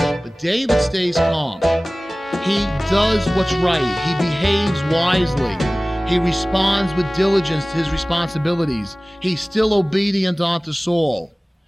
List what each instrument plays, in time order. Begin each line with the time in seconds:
0.00 upright bass B1, trombone D3, cuban tres A4 B4 D5, high conga, maracas
0.69 upright bass B1, trombone D3, trumpet D4, cuban tres A4 B4 D5, cowbell, high conga, maracas
1.15 upright bass E2, trombone E3, trumpet B3, cuban tres B4 D5 E5, cowbell, high conga, maracas
1.62 upright bass E2, trombone E3, trumpet B3, cuban tres B4 D5 E5, cowbell, high conga, maracas
1.85 trumpet C#4, cuban tres E4, high bongo, high conga, maracas
2.09 cuban tres A4, high bongo, high conga, maracas
2.33 high bongo, high conga, maracas
2.56 upright bass F#1, cuban tres E5, high bongo, high conga, maracas
2.80 trumpet E4, high bongo, high conga, maracas
3.03 cuban tres C#5, high bongo, high conga, maracas
3.26 upright bass B1, trumpet F#4, high bongo, low bongo, high conga, maracas
3.50 cuban tres F#4, high conga, maracas
3.74 trumpet F#4, high bongo, high conga, maracas
3.96 cuban tres A4, high bongo, high conga, maracas
4.19 trumpet E4, high bongo, high conga, maracas
4.43 upright bass E2, trumpet D4, cuban tres G#4, high bongo, high conga, maracas
4.67 trumpet C#4, high bongo, high conga, low conga, maracas
4.90 upright bass B1, cuban tres B4, high bongo, high conga, low conga, maracas
5.13 upright bass A1, trumpet B3, high bongo, low bongo, high conga, maracas
5.37 trumpet B3, cuban tres A4, high conga, maracas
5.60 upright bass A1, cuban tres A3 E4 F#4, trumpet C#4, low bongo, low conga, maracas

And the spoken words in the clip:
But David stays calm. He does what's right. He behaves wisely. He responds with diligence to his responsibilities. He's still obedient unto Saul.